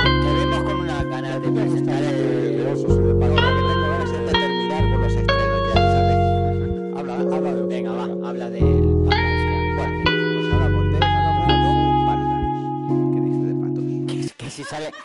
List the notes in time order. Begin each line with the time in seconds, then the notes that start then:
0.03 C#2 C#3 C4 D#4 F4 C5
1.00 muted fingered electric bass stroke
1.45 C#3 C4 D#4 F4
1.94 D#4 G4
2.19 F4 G#4
2.42 G4 A#4
2.66 G#4 C5
2.87 F#1 F#3 F4 G#4 A#4
3.38 C5
4.07 A#4
4.30 F#3 F4 G#4 A#4, muted fingered electric bass stroke
4.80 G#1
5.29 C#5
5.73 F#1 F#3 F4 G#4 A#4 F5
6.70 muted fingered electric bass stroke
7.18 F#3 F4 G#4 C5
7.26 C#5
8.60 E1 E3 D#4 F#4 G#4
9.12 A#4
10.03 E3 D#4 F#4 G4 B4, muted fingered electric bass stroke
10.12 G#4
10.52 F#1
11.02 G#4
11.46 C#2 C#3 C4 D#4 F4 G#4
12.42 muted fingered electric bass stroke
12.88 C#3 C4 D#4 F4